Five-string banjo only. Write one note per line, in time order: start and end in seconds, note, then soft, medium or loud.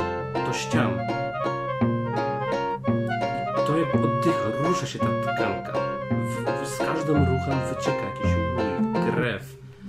0.00 0.19 C4 medium
0.00 0.19 F4 medium
0.00 0.20 A4 medium
0.00 0.20 C5 medium
0.35 0.55 C4 medium
0.35 0.56 F4 soft
0.35 0.56 A4 medium
0.35 0.56 C5 medium
1.08 1.28 C#4 medium
1.08 1.28 F4 soft
1.08 1.28 A#4 medium
1.08 1.29 C#5 medium
1.44 1.64 C#4 medium
1.44 1.65 F4 soft
1.44 1.65 A#4 soft
1.44 1.65 C#5 medium
2.16 2.36 C#4 medium
2.16 2.36 F4 medium
2.16 2.36 A#4 medium
2.16 2.36 C#5 medium
2.52 2.71 C#4 medium
2.52 2.71 F4 medium
2.52 2.71 A#4 medium
2.52 2.72 C#5 medium
3.21 3.40 C#4 medium
3.21 3.41 F4 medium
3.21 3.41 A#4 medium
3.21 3.41 C#5 medium
3.57 3.76 C#4 medium
3.57 3.76 F4 medium
3.57 3.76 A#4 medium
3.57 3.77 C#5 medium
4.28 4.47 C#4 medium
4.28 4.48 F4 medium
4.28 4.48 A#4 soft
4.28 4.48 C#5 medium
4.64 4.84 C#4 medium
4.64 4.84 F4 medium
4.64 4.84 A#4 medium
4.64 4.85 C#5 medium
5.38 5.58 C#4 medium
5.38 5.58 F4 medium
5.38 5.58 A#4 medium
5.38 5.59 C5 medium
5.75 5.94 C#4 medium
5.75 5.94 F4 medium
5.75 5.94 A#4 medium
5.75 5.95 C5 medium
6.47 6.65 C#4 medium
6.47 6.65 F4 medium
6.47 6.66 A#4 soft
6.47 6.66 C5 medium
6.80 7.00 C#4 medium
6.80 7.00 F4 medium
6.80 7.00 A#4 medium
6.80 7.00 C5 medium
7.51 7.71 C4 medium
7.51 7.71 F4 medium
7.51 7.71 A#4 medium
7.51 7.71 C5 medium
7.86 8.06 C4 medium
7.86 8.07 F4 medium
7.86 8.07 A#4 medium
7.86 8.07 C5 medium
8.58 8.78 C4 medium
8.58 8.79 F4 medium
8.58 8.79 A4 medium
8.58 8.80 C5 medium
8.95 9.15 C4 medium
8.95 9.16 F4 soft
8.95 9.16 A4 medium
8.95 9.16 C5 medium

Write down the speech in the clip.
do ścian. I to jakby oddycha, rusza się ta tkanka. W, w, z każdym ruchem wycieka jakiś łój, krew.